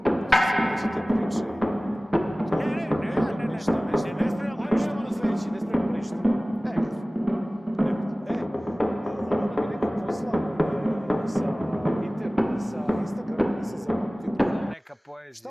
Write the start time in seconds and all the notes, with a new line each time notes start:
0.06 taiko, taiko low-mid, taiko high
0.19 taiko high
0.32 taiko rim, taiko high
0.45 taiko high
0.58 taiko low-mid, taiko high
0.71 taiko low-mid, taiko high
0.84 taiko low-mid, taiko high
0.97 taiko low-mid, taiko high
1.10 taiko low-mid, taiko high
1.23 taiko low-mid, taiko high
1.35 taiko low-mid, taiko high
1.49 taiko low-mid, taiko high
1.61 taiko, taiko low-mid, taiko high
1.74 taiko high
1.87 taiko high
2.00 taiko high
2.13 taiko, taiko low-mid, taiko mid, taiko high
2.27 taiko high
2.39 taiko, taiko high
2.52 taiko low-mid, taiko mid, taiko high
2.66 taiko high
2.79 taiko high
2.91 taiko low-mid, taiko mid, taiko high
3.04 taiko high
3.17 taiko low-mid, taiko mid, taiko high
3.42 taiko high
3.56 taiko high
3.68 taiko, taiko low-mid, taiko mid, taiko high
3.81 taiko high
3.94 taiko low-mid, taiko mid, taiko high
4.08 taiko high
4.20 taiko high
4.59 taiko high
4.71 taiko low-mid, taiko high
5.10 taiko high
5.23 taiko high
5.61 taiko high
5.74 taiko low-mid, taiko high
5.87 taiko high
6.13 taiko high
6.25 taiko high
6.64 taiko high
6.76 taiko mid, taiko high
7.16 taiko high
7.28 taiko high
7.67 taiko high
7.79 taiko mid, taiko high
7.92 taiko high
8.30 taiko low-mid, taiko high
8.42 taiko low-mid
8.54 taiko low-mid
8.67 taiko low-mid, taiko high
8.80 taiko low-mid, taiko high
9.06 taiko low-mid
9.19 taiko low-mid, taiko high
9.32 taiko low-mid, taiko high
9.58 taiko low-mid
9.70 taiko high
9.82 taiko low-mid, taiko high
9.95 taiko high
10.09 taiko low-mid
10.21 taiko high
10.33 taiko low-mid, taiko mid, taiko high
10.60 taiko low-mid, taiko mid
10.72 taiko high
10.85 taiko high
11.10 taiko low-mid, taiko mid
11.23 taiko high
11.35 taiko low-mid, taiko mid, taiko high
11.48 taiko low-mid, taiko mid
11.60 taiko low-mid, taiko mid
11.73 taiko low-mid, taiko mid, taiko high
11.85 taiko low-mid, taiko mid, taiko high
12.25 taiko high
12.38 taiko, taiko high
12.75 taiko high
12.88 taiko low-mid, taiko high
13.27 taiko high
13.38 taiko, taiko high
13.89 taiko low-mid, taiko high
14.02 taiko high
14.27 taiko high
14.40 taiko, taiko high